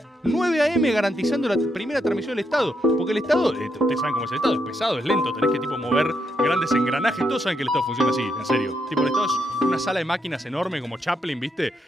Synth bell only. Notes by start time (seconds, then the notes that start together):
0.26 E6
0.76 D6
1.23 D6
1.40 E6
1.55 E6
2.52 B5
2.84 D6
3.33 C6
3.81 C6
3.98 D6
4.13 D6
5.10 C6
5.42 E6
5.92 D6
6.39 D6
6.56 E6
6.71 E6
7.68 B5
8.00 D6
8.50 C6
8.97 C6
9.14 D6
9.29 D6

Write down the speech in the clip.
9 a.m. garantizando la primera transmisión del Estado. Porque el Estado, eh, ustedes saben cómo es el Estado, es pesado, es lento, tenés que tipo mover grandes engranajes. Todos saben que el Estado funciona así, en serio. Tipo, el Estado es una sala de máquinas enorme como Chaplin, ¿viste?